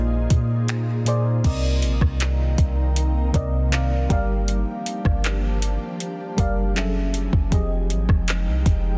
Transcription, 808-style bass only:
Already playing: A#1
0.31 A#2
1.45 C2
1.83 A#1
2.02 C2
2.58 C2
3.35 C2
4.10 G1
5.05 G1
6.38 F#1
7.33 F#1
7.91 G#1
8.09 F1
8.47 C2
8.66 F1

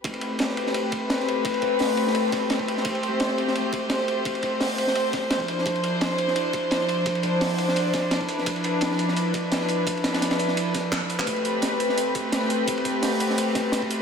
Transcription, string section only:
0.05 A3 C4 G4 B4
2.85 C5
5.48 F3 D4 E4
8.29 B4
11.27 A3 C4 G4

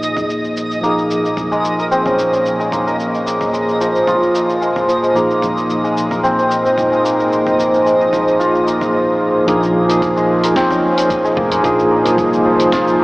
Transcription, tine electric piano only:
Already playing: A#2 F3 A#3 D#4 G#4
0.81 F3 A#3 D#4
0.85 G#4
5.14 A#2 F3 A#3 D#4 G#4
9.47 F3 A#3 D#4 G#4
9.87 F3 A#3 D#4
9.92 G#4
11.63 F3 A#3 D#4 G#4
12.04 F3 A#3 D#4
12.08 G#4

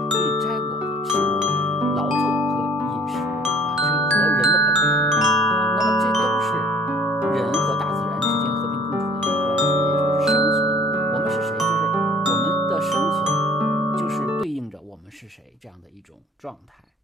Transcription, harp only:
Already playing: D3 A3 F#4 A4 D5 A5
0.14 A4
0.81 F#4
1.14 G2
1.47 D3
1.81 B3
2.15 D4
2.80 B3
3.14 E2
3.47 B2
3.82 D3
4.14 G#3
4.82 D3
5.16 A2
5.50 F#3
5.84 A3
6.19 A2
6.52 E3
6.87 C#4
7.22 G2
7.56 D3
7.90 G3
8.24 A#3
8.92 G3
9.26 F#2
9.61 D3
9.93 F#3
10.27 A3
10.93 F#3
11.26 A2
11.60 E3
11.93 G3
12.26 C#4
12.94 G3
13.27 D3
13.60 A3
13.93 F#4
14.28 A4

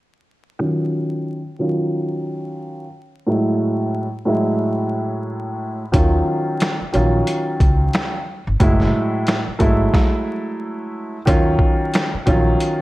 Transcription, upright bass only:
5.94 D#2
6.81 muted upright bass stroke
6.94 A#1
7.61 C#2
8.47 G1
8.61 F#1
9.48 muted upright bass stroke
9.61 G#1
11.28 D#2
12.14 muted upright bass stroke
12.27 A#1

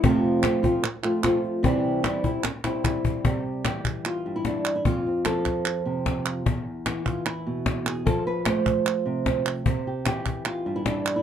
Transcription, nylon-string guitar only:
0.03 F2 C3 F3 A3 C4 F4
0.43 F3 A3 C4 F4
0.63 F3 A3 C4 F4
0.83 muted nylon-string guitar stroke
1.03 F3 A3 C4 F4
1.23 F3 A3 C4 F4
1.63 C3 E3 G3 C4 E4
2.03 E3 G3 C4 E4
2.24 G3 C4 E4
2.44 muted nylon-string guitar stroke
2.64 G3 C4 E4
2.84 G3 C4 E4
3.25 C3 G3 G4
3.65 E3 G4
4.06 F4
4.26 G2
4.36 E4
4.46 D4
4.76 E4
4.86 F2 F4
5.07 C4
5.25 F3 A4
5.85 C3
6.26 F4
6.46 E2
6.86 E3
7.06 F4
7.26 E4
7.47 B2
7.86 G#4
8.06 F3 A4
8.27 B4
8.46 A3 C5
8.87 F4
9.06 C3
9.26 C4
9.66 C3
9.87 G4
10.06 E3 G4
10.46 F4
10.66 G2
10.76 E4
10.86 D4
11.07 G3
11.16 E4

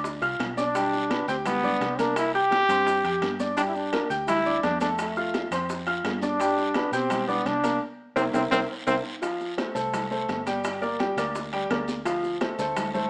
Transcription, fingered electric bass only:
Already playing: D2
0.21 C2
0.39 B1
1.28 D2
1.81 C2
2.69 G2
3.04 F2
3.22 G2
4.10 D2
4.64 F2
5.51 F2
6.04 G2
6.92 B2
7.45 C2
8.16 C2
8.34 C2
8.51 C2
8.87 C2
9.75 C2
10.29 G1
11.17 D2
11.70 D2
12.59 D2

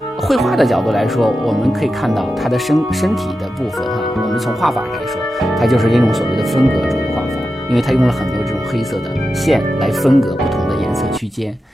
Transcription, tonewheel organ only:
Already playing: A4
0.39 D#3 B3 C#4
1.05 G4
1.46 D4
1.88 G4
2.06 D#3 G#3 B3 C#4
2.51 F#4
3.73 F#4 A#4 B4
4.16 F#4 B4
4.57 F#4 B4
5.00 A4 D5
5.41 C#3 D#3 F#3 A3 A4 D5
5.84 A4 D5
6.25 D#5
7.08 D#3 A3 B3 C#4
9.16 G5
9.59 D5
9.97 B4
10.39 D3 G#3 B3 F#4 G4
10.81 E4

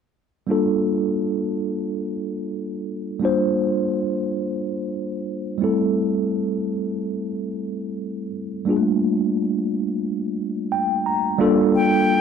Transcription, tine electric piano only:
0.47 G3 A#3 D4 F4
0.51 A4
3.20 G3 A#3 D4
3.24 F4 C5
5.58 G3 A3 C4
5.62 E4 A4
8.65 G3 A#3 D4 F4
8.70 G#4
8.77 A3
10.72 G5
11.06 A#5
11.38 G3 A#3 D4 F4 A4

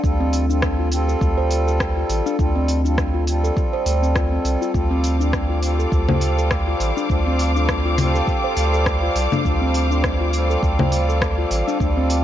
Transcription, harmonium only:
0.03 G3 C4 F4 A4
0.48 G3 C4 F4 A4
0.90 G3 C4 F4
0.94 A4
2.38 G3 C4 F4 A4
2.84 G3 C4 F4 A4
3.26 G3 C4 F4 A4
4.74 G3 C4 F4 A4
5.19 G3 C4 F4 A4
5.61 G3 C4 F4 A4
7.08 G3 C4 F4 A4
7.55 G3 C4 F4 A4
7.96 G3 C4 F4
8.00 A4
9.44 G3 C4 F4 A4
9.90 G3 C4 F4 A4
10.32 G3 C4 F4
10.36 A4
11.80 G3 C4 F4 A4

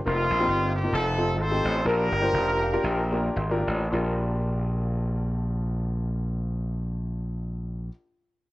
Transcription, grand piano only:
0.06 A#3 C4 D#4 F4 A#4
0.40 A#3 C4 D#4 F4 G4
0.83 A#3 C4 D#4 F4 A#4
1.18 A3 C4 D#4 F4 A4
1.51 A3 C4 D#4 F4 G4
1.85 A#2 A#3 D4 F4 G4 A#4
2.21 A#3 D4 F4 G4 C5
2.62 F5
2.73 A#3 D4 F4 G4 A#4
2.84 G5
3.12 A#3 D4 F4 G4 A#4
3.36 C6
3.51 A#3 D4 F4 G4 A#4
3.91 A#1 D4 F4 G4 A#4

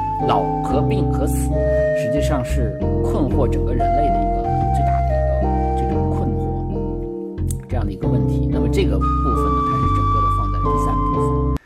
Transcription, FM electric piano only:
Already playing: D#3 C4 D4 A4
0.20 D#3 C4 D4 A4
0.68 D#3 C4
0.72 D4 A4
1.49 D3 D#3 C4
1.55 A4
2.80 G3 D#4 F4 A#4
3.28 G3 D#4
3.32 F4 A#4
4.09 G3 D#4
4.13 F4 A#4
5.41 G3 D#4 F4 A#4
5.89 G3 D#4
5.93 F4 A#4
6.70 G3 D#4
6.74 F4 A#4
8.02 D#3 C4 D4 A4
8.50 D#3 C4 D4
8.55 A4
9.31 D#3 C4 D4
9.37 A4
10.63 D#3 C4 D4 A4
11.11 D#3 C4 D4
11.17 A4

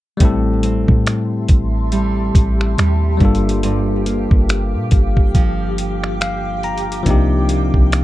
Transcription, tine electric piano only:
0.17 G3 A3
0.21 C4 E4 A4
3.17 G3 A#3 D4
3.23 F4 A4
6.21 F5
6.64 A#5
7.03 F3 A#3 D4
7.09 D#4 G4

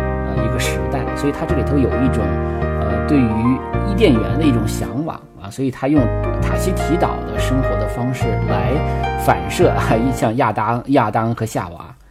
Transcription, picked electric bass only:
Already playing: C2
0.36 C2
1.49 D#2
2.06 D#2
2.62 D#2
3.74 A#1
4.30 A#1
5.98 G#1
6.40 A#1
7.38 G#1
8.22 A#1
8.64 C2
9.62 A#1

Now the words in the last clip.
呃一个时代，所以它这里头有一种呃对于伊甸园的一种向往啊，所以他用塔希提岛的生活的方式来反射啊，像亚当亚当和夏娃。